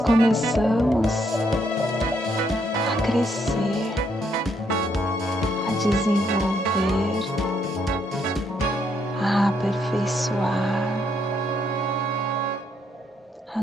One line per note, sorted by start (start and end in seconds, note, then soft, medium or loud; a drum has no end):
0.00 0.31 B2 medium
0.00 0.31 B3 medium
0.00 0.31 C#4 medium
0.00 0.37 D4 medium
0.00 0.32 A4 loud
0.06 0.17 D4 loud
0.06 0.17 D5 loud
0.06 kick loud
0.06 snare medium
0.06 muted conga soft
0.19 0.28 B3 loud
0.19 0.26 B3 medium
0.19 0.26 B4 medium
0.31 0.81 B2 medium
0.31 0.81 B3 medium
0.31 0.37 C#4 medium
0.31 0.81 A4 medium
0.31 high tom medium
0.31 muted conga medium
0.31 low conga medium
0.37 0.84 D4 medium
0.43 0.50 B3 medium
0.43 0.53 B3 loud
0.43 0.51 B4 loud
0.43 high tom medium
0.55 kick loud
0.55 mid tom medium
0.55 high conga medium
0.69 0.77 F#3 medium
0.69 high conga medium
0.80 0.89 D3 loud
0.80 floor tom loud
0.92 1.01 G#2 medium
0.92 floor tom loud
1.03 1.22 A2 loud
1.03 1.37 A3 medium
1.03 1.37 E4 medium
1.03 4.41 E4 medium
1.03 1.37 B4 medium
1.03 1.38 C#5 medium
1.03 4.41 E5 loud
1.03 kick loud
1.03 closed hi-hat medium
1.28 1.57 A2 loud
1.28 open hi-hat medium
1.40 closed hi-hat soft
1.52 2.19 A3 medium
1.52 2.19 E4 medium
1.52 2.19 B4 medium
1.52 2.20 C#5 loud
1.52 kick loud
1.52 snare loud
1.52 closed hi-hat medium
1.52 high conga medium
1.77 2.05 B2 medium
1.77 open hi-hat medium
1.77 muted conga medium
1.77 low conga loud
1.89 closed hi-hat medium
2.00 2.09 E3 medium
2.00 2.09 B3 medium
2.00 2.09 C#4 medium
2.00 2.09 B4 medium
2.00 kick loud
2.00 closed hi-hat medium
2.00 muted conga soft
2.00 low conga medium
2.25 2.45 A2 loud
2.25 open hi-hat medium
2.25 muted conga medium
2.38 2.46 E3 loud
2.38 2.46 B3 loud
2.38 2.46 C#4 loud
2.38 2.46 B4 loud
2.38 closed hi-hat medium
2.49 2.60 A3 loud
2.49 kick loud
2.49 snare loud
2.49 closed hi-hat medium
2.49 high conga medium
2.63 high conga medium
2.74 2.84 A2 medium
2.74 2.95 E3 loud
2.74 2.95 B3 loud
2.74 2.95 C#4 loud
2.74 2.95 B4 loud
2.74 open hi-hat medium
2.74 high conga medium
2.86 2.96 G#2 medium
2.86 closed hi-hat medium
2.98 3.26 A2 loud
2.98 3.32 A3 medium
2.98 3.32 E4 medium
2.98 3.32 B4 medium
2.98 3.33 C#5 medium
2.98 kick loud
2.98 closed hi-hat medium
3.23 open hi-hat medium
3.36 3.45 B2 medium
3.36 closed hi-hat medium
3.47 3.66 C#3 loud
3.47 4.15 A3 medium
3.47 4.15 E4 medium
3.47 4.15 B4 medium
3.47 4.15 C#5 loud
3.47 kick loud
3.47 snare loud
3.47 closed hi-hat medium
3.47 high conga medium
3.73 open hi-hat medium
3.73 muted conga medium
3.73 low conga medium
3.85 closed hi-hat medium
3.97 4.05 E3 medium
3.97 4.04 B3 medium
3.97 4.05 C#4 medium
3.97 4.04 B4 medium
3.97 kick loud
3.97 closed hi-hat medium
3.97 muted conga soft
4.09 4.18 A2 medium
4.21 4.39 A3 loud
4.21 open hi-hat medium
4.21 muted conga medium
4.21 low conga medium
4.33 4.41 E3 loud
4.33 4.41 B3 loud
4.33 4.41 C#4 loud
4.33 4.41 B4 loud
4.33 closed hi-hat medium
4.46 kick loud
4.46 snare loud
4.46 closed hi-hat medium
4.46 high conga medium
4.57 4.67 A2 medium
4.57 high conga medium
4.69 4.79 F#2 medium
4.69 5.28 F#3 medium
4.69 4.86 A3 loud
4.69 5.28 C#4 medium
4.69 4.86 C#4 loud
4.69 5.29 E4 medium
4.69 4.86 F#4 loud
4.69 5.29 A4 loud
4.69 8.33 C#5 loud
4.69 4.86 C#5 loud
4.69 8.33 C#6 loud
4.69 open hi-hat medium
4.69 high conga medium
4.82 4.91 E2 medium
4.82 closed hi-hat medium
4.95 5.13 F#2 loud
4.95 kick loud
4.95 closed hi-hat medium
5.19 5.46 F#2 loud
5.19 open hi-hat medium
5.32 closed hi-hat medium
5.42 6.09 F#3 medium
5.42 6.09 C#4 medium
5.42 6.10 E4 medium
5.42 6.10 A4 medium
5.42 kick loud
5.42 snare loud
5.42 closed hi-hat medium
5.42 high conga medium
5.68 5.95 A2 loud
5.68 open hi-hat medium
5.68 muted conga medium
5.68 low conga medium
5.80 closed hi-hat medium
5.91 6.00 A3 medium
5.91 6.00 C#4 medium
5.91 6.00 F#4 medium
5.91 6.00 C#5 medium
5.91 kick loud
5.91 closed hi-hat medium
5.91 muted conga soft
5.91 low conga medium
6.16 6.35 F#2 medium
6.16 open hi-hat medium
6.16 muted conga medium
6.28 6.37 A3 loud
6.28 6.36 C#4 loud
6.28 6.36 F#4 loud
6.28 6.36 C#5 loud
6.28 closed hi-hat soft
6.40 6.50 F#3 loud
6.40 kick loud
6.40 snare loud
6.40 closed hi-hat medium
6.40 high conga medium
6.54 high conga medium
6.65 6.75 F#2 medium
6.65 6.96 A3 loud
6.65 6.96 C#4 loud
6.65 6.96 F#4 loud
6.65 6.96 C#5 loud
6.65 open hi-hat medium
6.65 high conga medium
6.77 6.87 E2 loud
6.77 closed hi-hat soft
6.89 7.17 F#2 loud
6.89 7.23 F#3 medium
6.89 7.23 C#4 medium
6.89 7.23 E4 medium
6.89 7.24 A4 medium
6.89 kick loud
6.89 closed hi-hat medium
7.14 open hi-hat medium
7.27 7.36 C#3 medium
7.27 closed hi-hat medium
7.37 8.05 F#3 medium
7.37 7.57 F#3 medium
7.37 8.05 C#4 medium
7.37 8.05 E4 medium
7.37 7.45 G#4 medium
7.37 kick loud
7.37 snare loud
7.37 closed hi-hat medium
7.37 high conga medium
7.44 8.08 A4 medium
7.63 open hi-hat medium
7.63 muted conga medium
7.63 low conga medium
7.75 7.84 F#2 loud
7.75 closed hi-hat medium
7.87 7.97 F#2 loud
7.87 7.96 A3 medium
7.87 7.96 C#4 medium
7.87 7.96 F#4 medium
7.87 7.96 C#5 loud
7.87 kick loud
7.87 closed hi-hat medium
7.87 muted conga soft
8.11 8.21 C#3 loud
8.11 open hi-hat medium
8.11 muted conga medium
8.11 low conga medium
8.24 8.33 F#2 medium
8.24 8.32 A3 medium
8.24 8.32 C#4 loud
8.24 8.32 F#4 loud
8.24 8.32 C#5 loud
8.24 closed hi-hat soft
8.35 kick loud
8.35 snare loud
8.35 closed hi-hat medium
8.35 high conga medium
8.48 8.57 F#3 medium
8.48 high conga medium
8.59 12.52 B2 medium
8.59 12.55 B2 loud
8.59 12.54 G#3 medium
8.59 12.54 C#4 loud
8.59 12.56 D4 medium
8.59 12.54 F#4 medium
8.59 12.54 C#5 loud
8.59 12.55 C#5 medium
8.59 12.55 G#5 loud
8.59 kick loud
8.59 crash medium
8.59 muted conga medium
8.65 12.58 C#5 medium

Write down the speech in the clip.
começamos a crescer, a desenvolver, a aperfeiçoar, a